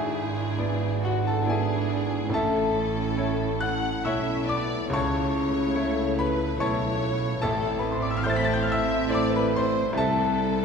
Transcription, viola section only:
Already playing: D4 E4
1.46 D4 E4
2.30 C#4 E4
4.04 C#4 E4
4.48 B3
4.90 A3 E4
6.61 A3 E4
7.01 A3
7.44 C4 E4
9.94 C4 E4

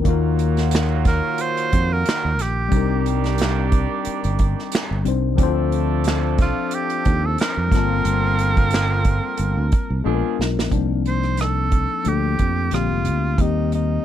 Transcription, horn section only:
0.05 A#2 F#3 F4 F#4
2.71 D#3 G3 D4 G4
5.38 F3 A3 D4 A4
7.71 D3 F3 C4 F4
10.05 F3 G#3 D4 G#4

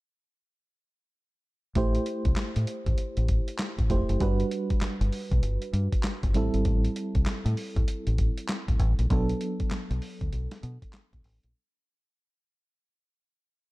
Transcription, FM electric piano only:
1.75 A3 E4 G4 C5
3.90 A3 E4 G4 C5
4.20 G3 D4 F#4 B4
6.34 G3 C4 E4 A4
9.10 F#3 B3 D4 A4

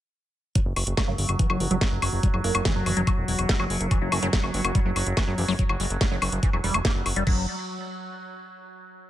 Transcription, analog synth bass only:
0.66 F#1
0.76 F#1
0.87 F#1
1.08 F#1
1.18 G1
1.29 F#1
1.50 F#1
1.60 F#1
1.71 F#1
1.92 F#1
2.02 F#1
2.13 F#1
2.34 F#1
2.44 F#1
2.55 F#1
2.76 F#1
2.86 F#1
2.97 F#1
3.18 E1
3.28 E1
3.39 E1
3.60 F#1
3.70 F#1
3.81 F#1
4.02 F#1
4.12 F#1
4.23 F#1
4.43 F#1
4.54 G1
4.64 F#1
4.85 F#1
4.96 F#1
5.06 F#1
5.27 F#1
5.38 F#1
5.48 F#1
5.69 F#1
5.80 F#1
5.90 F#1
6.11 F#1
6.22 F#1
6.32 F#1
6.53 E1
6.64 E1
6.74 E1
6.95 F#1
7.06 F#1
7.16 F#1
7.27 F#1

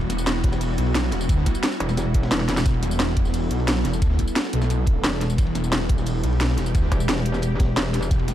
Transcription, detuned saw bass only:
Already playing: E1
0.78 B1
1.12 E1
1.29 D2
2.66 E1
3.51 B1
3.85 E1
4.02 D2
4.53 B1
5.38 E1
6.24 B1
6.58 E1
6.75 D2
8.11 E1

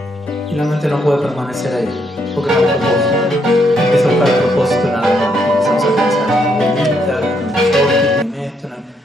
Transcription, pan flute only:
2.50 A#4
2.67 C#5
2.82 C#5
3.30 A4
3.46 A#4
3.76 B4
4.08 A4
4.24 B4
5.04 B4
5.19 D5
5.35 D5
5.81 A4
5.98 B4
6.28 F#5
6.60 E5
6.75 D5
7.56 A#4
7.72 C#5
7.87 C#5

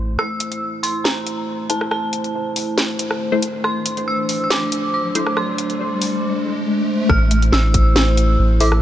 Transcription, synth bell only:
0.19 E6
0.83 C6
1.04 A#5
1.70 A5
1.91 A5
3.64 C6
4.08 E6
4.44 E6
4.51 D6
4.94 D6
5.37 C6
7.10 F6
7.53 E6
7.96 E6
8.61 D6

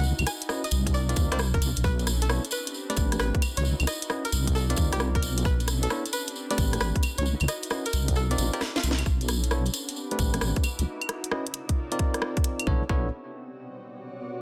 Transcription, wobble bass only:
Already playing: C#2
0.19 C#2
0.72 C2
1.17 D#2
1.32 C2
1.54 G1
1.62 C2
1.77 B1
2.97 A1
3.20 A1
3.57 C#2
3.80 C#2
4.33 C2
4.78 D#2
4.93 C2
5.23 B1
6.58 A1
6.81 A1
7.18 C#2
7.41 C#2
7.93 C2
8.38 A#1
8.84 C2
9.06 B1
10.19 A1
10.42 A1
10.79 C#2
12.67 B1
12.89 B1

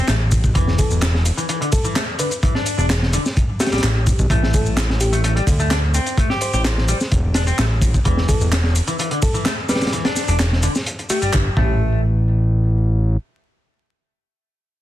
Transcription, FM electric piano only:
0.78 A4
1.72 A4
2.19 B4
3.60 G4
4.54 A4
5.01 G4
6.42 C5
8.28 A4
9.23 A4
9.70 B4
11.10 G4

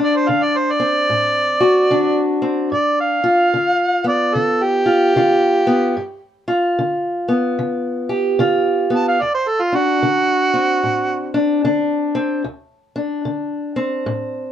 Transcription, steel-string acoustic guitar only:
Already playing: D2 D4
0.29 D3
0.80 C4
1.10 A2
1.60 F#4
1.91 D3 D4
2.42 C4
2.72 G2
3.24 F4
3.54 D3
4.04 B3
4.35 D3
4.86 F4
5.16 D3 F4
5.67 B3
5.97 G2
6.48 F4
6.79 D3
7.28 B3
7.59 D3
8.09 G4
8.39 D3 F4
8.90 B3
9.22 D2
9.72 D4
10.03 D3
10.54 C4
10.83 A2
11.34 D4
11.64 D3 D4
12.15 C4
12.44 D2
12.96 D4
13.25 D3
13.76 C4
14.06 A2

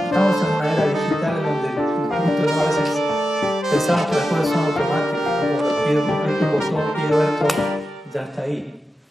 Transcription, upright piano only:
0.11 D3 D4 D5
0.44 A3 A4 A5
0.78 G3 G4 G5
1.11 D#3 D#4 D#5
1.27 G3 G4 G5
1.44 A3 A4 A5
1.76 D3 D4 D5
2.10 F3 F4 F5
2.27 D3 D4 D5
2.59 F3 F4 F5
2.76 D3 D4 D5
3.09 A3 A4 A5
3.42 G3 G4 G5
3.75 D#3 D#4 D#5
3.92 G3 G4 G5
4.09 A3 A4 A5
4.43 D3 D4 D5
4.75 F3 F4 F5
4.93 D3 D4 D5
5.26 F3 F4 F5
5.42 D3 D4 D5
5.76 A3 A4 A5
6.08 G3 G4 G5
6.41 D#3 D#4 D#5
6.58 G3 G4 G5
6.75 A3 A4 A5
7.08 D3 D4 D5
7.41 F3 F4 F5
7.58 G3 D4 F4 G4 A#4 D5

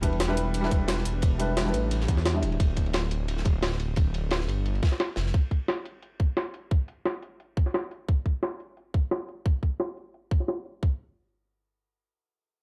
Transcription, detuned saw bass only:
Already playing: E1
1.06 E1
1.74 A1
2.08 E2
2.42 D1
2.60 D1
3.80 D1
4.48 G1
5.17 F1

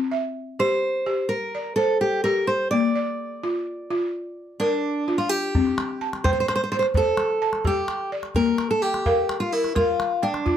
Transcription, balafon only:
Already playing: C4
0.12 E5
0.59 G4
1.06 G4
1.55 D5
1.77 C5
2.25 G4
2.72 A#3
2.96 D5
3.44 F4
3.90 F4
4.61 A#4
5.08 F4
5.55 C4
6.01 A5
6.25 C5 G5
6.72 C5
6.95 C5
7.42 A5
7.65 G4
8.12 D5
8.36 A#3
8.83 G5
9.06 A#4 F5
9.53 A#4
9.75 A#4
10.23 G5
10.46 F4

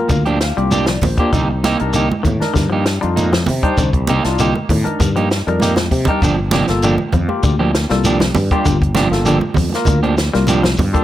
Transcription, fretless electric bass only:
0.10 D2
0.57 C2
1.02 A#1
1.33 C2
1.81 C2
2.24 A2
2.56 G2
3.03 F2
3.49 C3
3.78 C2
4.25 C2
4.70 A2
5.00 G2
5.47 F2
5.91 C3
6.22 G1
6.69 G1
7.13 F2
7.43 D2
7.91 C2
8.36 G2
8.66 G1
9.12 G1
9.57 F2
9.87 D2
10.35 C2
10.78 G2

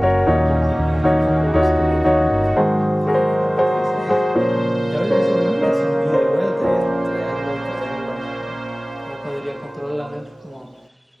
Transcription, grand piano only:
Already playing: C#3 F#4 A#4 C5 C#5
0.02 F#4 A#4 C#5
0.27 A#2 D#4 F#4 C#5
1.03 D#4 F#4 C#5
1.54 D#4 F4 C#5
1.61 F#4
2.04 D#4 F#4 C#5
2.56 G#2 D#3 F#4 G#4 C5
3.07 F#4 G#4 A#4
3.14 C5
3.57 F#4 G#4 C5
4.09 F#4 G#4 C5
4.35 A#2 F3 C#4 A#4 C5
5.10 C#4 A#4 C5
5.61 C#4 A#4 D#5
6.12 C#4 A#4 C5
6.61 A#1 C#4 A#4
6.67 C5

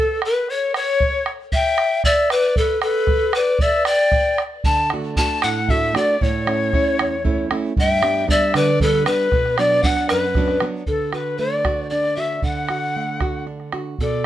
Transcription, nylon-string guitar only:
4.66 D3
4.93 A3 D4 F#4
5.18 A3 D4 F#4
5.44 A2
5.70 A3 D4 F#4
5.95 A3 D4 F#4
6.21 A2
6.47 A3 C#4 E4
6.74 A3 C#4 E4
7.00 E2
7.25 A3 C#4 E4
7.51 A3 C#4 E4
7.77 G2
8.02 G3 B3 D4
8.27 G3 B3 D4
8.55 D3
8.81 G3 B3 D4
9.06 G3 B3 D4
9.33 B2
9.58 F#3 B3 D4
9.84 F#3 B3 D4
10.11 F#2
10.36 F#3 B3 D4
10.61 F#3 B3 D4
10.87 D3
11.13 F#4
11.39 A3
11.65 F#4
11.92 D4
12.18 F#4
12.43 D3
12.70 F#4
12.96 A3
13.22 F#4
13.47 D4
13.73 F#4
14.01 B2

